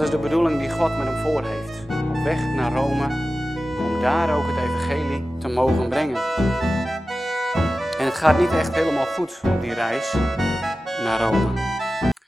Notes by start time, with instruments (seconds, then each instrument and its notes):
0.00 double bass A1, nylon-string guitar E3 A3 C#4 E4, bandoneon D#5
0.26 bandoneon E5
0.48 bandoneon E5
1.44 bandoneon C#5
1.68 bandoneon D#5
1.89 double bass B1, nylon-string guitar B2 D#3 A3 B3 F#4, bandoneon F#5
2.14 bandoneon A5
2.62 bandoneon G#5
2.68 bandoneon A5
2.75 bandoneon G#5
3.09 bandoneon F#5
3.56 bandoneon B4
3.77 double bass E2, nylon-string guitar B2 E3 G#3 B3 E4
5.66 double bass E2, nylon-string guitar B2 E3 G3 B3 E4, bandoneon B3 E4 G4
5.92 bandoneon E5 G5
6.14 bandoneon B4 E5
6.37 double bass B1, nylon-string guitar B2 E3 G3 B3 E4, bandoneon B3 E4 G4
6.60 double bass E2, nylon-string guitar B2 E3 G3 B3 E4, bandoneon B3 E4 G4 E5 A5
6.85 bandoneon E5 G5
7.07 bandoneon B4 F#5
7.54 double bass E2, nylon-string guitar B2 E3 A3 C#4 E4, bandoneon B3 C#4 A4 C#5 E5
7.77 bandoneon B4 D5
8.02 bandoneon A4 C#5
8.25 double bass E2, nylon-string guitar B2 E3 A3 C#4 E4, bandoneon B3 C#4 A4 B4 D5
8.50 double bass E2, nylon-string guitar B2 E3 A3 C#4 E4, bandoneon B3 C#4 A4 C#5 E5
8.73 bandoneon C#5 E5
9.44 double bass F#1, nylon-string guitar C#3 E3 A#3 C#4 F#4, bandoneon A#3 E4 F#4
9.68 bandoneon D#5 F#5
9.91 bandoneon C#5 E5
10.14 double bass C#2, nylon-string guitar C#3 E3 A#3 C#4 F#4, bandoneon A#3 E4 F#4
10.37 double bass F#1, nylon-string guitar C#3 E3 A#3 C#4 F#4, bandoneon A#3 E4 F#4 F#5 A#5
10.63 bandoneon E5 G#5
10.86 bandoneon C#5 F#5
11.08 double bass A1
11.31 double bass B1, nylon-string guitar B2 E3 G3 B3 E4, bandoneon B3 E4 G4 B4 E5
11.56 bandoneon G5 B5
11.79 bandoneon E5 A5
12.02 double bass B1, nylon-string guitar B2 E3 G3 B3 E4, bandoneon B3 E4 G4 E5 G5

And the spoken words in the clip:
is de bedoeling die God met hem voor heeft. Op weg naar Rome, om daar ook het evangelie te mogen brengen. En het gaat niet echt helemaal goed op die reis naar Rome.